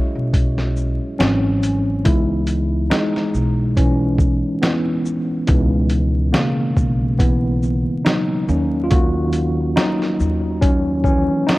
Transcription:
Already playing: F#3 G#3 C#4 E4 F#4 G#4 C#5 D#5 E5
0.15 B1
0.34 kick, closed hi-hat
0.58 snare
0.77 shaker
1.19 G#1 E3 F#3 C4 C#4, snare, closed hi-hat
1.63 closed hi-hat, shaker
2.05 C#2 E3 G#3 B3 D#4 E4, kick, closed hi-hat
2.47 closed hi-hat, shaker
2.90 G#3 D#4, snare, closed hi-hat
3.16 snare
3.34 B1, shaker
3.76 E3 C#4, kick, closed hi-hat
4.18 kick, shaker
4.62 E3 B3, snare, closed hi-hat
5.06 shaker
5.47 C#2 B2 E3 G#3 B3 D#4, kick, closed hi-hat
5.90 closed hi-hat, shaker
6.33 C#3 A#3, snare, closed hi-hat
6.77 B1, kick, shaker
7.19 E3 B3, kick, closed hi-hat
7.63 shaker
8.05 F#3 D#4, snare, closed hi-hat
8.48 D#2 D#3 A#3 C#4, shaker
8.84 F4
8.90 A#3 F#4, kick, closed hi-hat
9.33 closed hi-hat, shaker
9.76 F#3 D#4, snare, closed hi-hat
10.02 snare
10.20 D#2, shaker
10.61 F#3 C#4, kick, closed hi-hat
11.04 E3 C#4, kick, shaker
11.47 F#3 D#4, snare, closed hi-hat

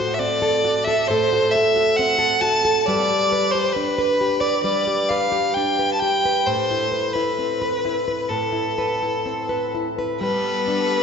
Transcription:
Already playing: A2 A4 C5
0.00 F#4
0.14 E5
0.19 C4 D5
0.42 A4
0.64 F#4
0.84 A4 E5
1.07 A2 A4 C5
1.33 F#4
1.51 E5
1.56 A4
1.76 F#4
1.96 C4 F#5
2.19 A4
2.41 F#4 A5
2.65 A4
2.86 G3 B4 D5
3.10 G4
3.32 B4
3.51 G4 C5
3.73 D4 B4
3.98 B4
4.21 G4
4.40 B4 D5
4.63 G3 B4 D5
4.87 G4
5.09 B4 F5
5.32 G4
5.54 D4 G5
5.79 B4
5.93 A5
5.99 G4 G5
6.25 B4
6.46 A2 C5
6.71 E4
6.92 B4
7.14 E4 B4
7.39 C4
7.62 B4
7.85 E4
8.08 B4
8.29 A2 A4 B4
8.53 E4
8.78 B4
9.02 E4
9.26 C4
9.49 B4
9.75 E4
9.98 B4
10.19 G3 B3 A4 B4
10.68 D4

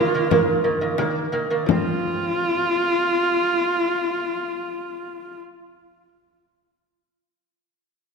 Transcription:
Already playing: F4
0.00 D#3 A#3
0.14 D#3 A#3
0.30 D#3 A#3, frame drum
0.64 D#3 A#3, frame drum
0.81 D#3 A#3
0.98 D#3 A#3, frame drum
1.32 D#3 A#3, frame drum
1.50 D#3 A#3
1.66 F3 F4, frame drum
1.71 C4

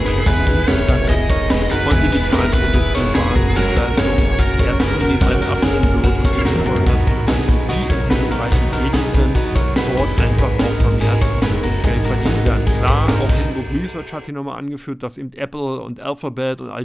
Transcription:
Already playing: G#4
0.05 F#1 G#3 B3 D#4 G#4 A#4 B4, open hi-hat, ride
0.26 E1 E3 G#3 B3 D#4 E4 G#4 B4, kick, hi-hat pedal, ride
0.47 E1 B3 D#4 G#4 B4, kick, ride
0.67 E1 G#3 B3 D#4 E4 G#4 A#4 C#5, snare, ride
0.88 E1, kick, snare, ride
1.08 E1 E4 G#4 D#5, kick, ride
1.29 E1 B3 D#4 G#4 A#4 C#5, kick, ride
1.50 E1 G#3 B3 D#4 G#4 B4, snare, ride
1.71 F#1 B3 D#4 F#4 G#4 A#4 B4, ride
1.91 E1 E3 G#3 B3 D#4 E4 G#4 B4, kick, ride
2.12 E1 B3 D#4 G#4 B4, ride
2.32 E1 G#3 B3 D#4 E4 G#4 A#4, snare, ride
2.53 E1 B4, kick, ride
2.74 E1 E4 G#4, kick, ride
2.94 E1 B3 D#4 G#4 A#4 C#5, ride
3.14 E1 G#3 B3 D#4 G#4 B4, snare, ride
3.35 F#1 C#4 F#4 A#4, kick, ride
3.56 F#3 G#3 C#4 F#4 A#4, ride
3.76 F#1 C#4 F#4 A#4, kick, ride
3.97 F#1 G#3 C#4 F#4 G#4 A#4 C#5, snare, ride
4.18 F#1, kick, snare, ride
4.39 F#1 C#4 F#4 A#4, kick, ride
4.59 F#1 C#4 F#4 A#4 C#5, kick, ride
4.79 F#1 G#3 C#4 F#4 G#4 A#4 B4, snare, ride
5.00 E1 C#4 F#4 A#4, ride
5.21 F#1 F#3 G#3 C#4 F#4 A#4, kick, ride
5.41 F#1 C#4 F#4 A#4, ride
5.62 F#1 G#3 C#4 F#4 G#4 A#4, snare, ride
5.83 F#1, kick, ride
6.04 F#1 C#4 F#4, kick, ride
6.24 F#1 C#4 F#4 A#4 C#5, kick, ride
6.44 E1 G#3 C#4 F#4 A#4, snare
6.56 high tom
6.65 A#1 C#4 F#4 A#4, mid tom
6.76 floor tom
6.86 B1 B2 D#3 F#3 B3 D#4 F#4 B4, kick, ride
7.07 B1 F#3 B3 D#4 F#4 A#4 B4, kick, ride
7.27 B1 B2 D#3 F#3 B3 D#4 G#4 B4, snare, ride
7.48 B1 F#3 B3 D#4 B4, kick, ride
7.68 B1 F#3 B3 D#4 F#4 B4, ride
7.90 B1 A#4 C#5, kick, ride
8.10 A#1 B2 D#3 F#3 B3 D#4 F#4 B4, snare, ride
8.31 A#1 F#3 B3 D#4 F#4 A#4 B4, open hi-hat, ride
8.51 B1 B2 D#3 F#3 B3 D#4 F#4 B4, kick, hi-hat pedal, ride
8.72 B1 F#3 B3 D#4 F#4 A#4 B4, ride
8.93 B1 B2 D#3 F#3 B3 D#4 G#4 B4, snare, ride
9.14 B1 F#3 B3 D#4 B4, kick, ride
9.35 B1 F#3 B3 D#4 F#4 B4, kick, ride
9.55 B1 A#4 C#5, kick, ride
9.76 A#1 B2 D#3 F#3 B3 D#4 F#4 B4, snare, ride
9.97 F#1 F#3 B3 D#4 G#4 B4, open hi-hat, ride
10.18 G#1 G#2 D#3 G#3 B3 D#4 G#4 A#4, kick, hi-hat pedal, ride
10.38 G#3 B3 D#4 G#4 A#4 B4, kick, ride
10.59 G#1 G#2 D#3 G#3 B3 D#4 A#4, snare, ride
10.79 G#1 G#3 B3 D#4 A#4, kick, ride
11.01 G#1 G#3 B3 D#4 G#4 A#4, ride
11.21 G#1 A#4 C#5, kick, ride
11.42 F#1 G#2 D#3 G#3 B3 D#4 G#4 A#4 B4, snare, ride
11.63 F#1 G#3 B3 D#4 F#4 A#4, open hi-hat, ride
11.83 G#1 G#2 D#3 G#3 B3 D#4 G#4 A#4, kick, hi-hat pedal, ride
12.04 G#1 G#3 B3 D#4 F#4 A#4, ride
12.25 G#1 G#2 D#3 G#3 B3 D#4 F#4 A#4, snare, ride
12.46 G#1 G#3 B3 D#4 A#4, kick, ride
12.66 G#1 G#3 B3 D#4 G#4 A#4, kick, ride
12.87 G#1 G#4 B4, kick, ride
13.08 F#1 G#2 D#3 G#3 B3 D#4 A#4, snare, ride
13.28 B1 B2 D#3 F#3 B3 D#4 B4, kick, crash

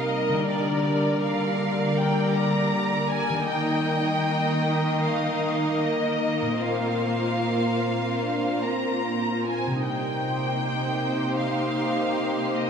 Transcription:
Already playing: C3 G3 A#3 D#4 A#4 D#5 F5
0.09 D#5
0.29 D3
0.33 G3
0.38 D4
0.42 A#4
0.47 D3 G3 D5
1.23 F5
1.98 G5
2.34 A#5
3.10 G#5
3.29 D#3
3.34 G3
3.38 A#3
3.43 A#4
3.47 D#3 A#3 D#4 D#5 G5
5.03 F5
5.81 D#5
6.42 A#2
6.46 A#3
6.51 C4
6.55 C4 A#4
6.59 A#2 F4 C5 F5
7.41 A#3
7.81 C4
8.22 D4
8.63 C4 A#5
9.04 A#3
9.46 C4 G#5
9.66 C3
9.71 G3
9.76 D#4
9.80 C3 G4 A#4 C5
9.84 A#3 D#4 G5
11.41 F5
12.55 D#5

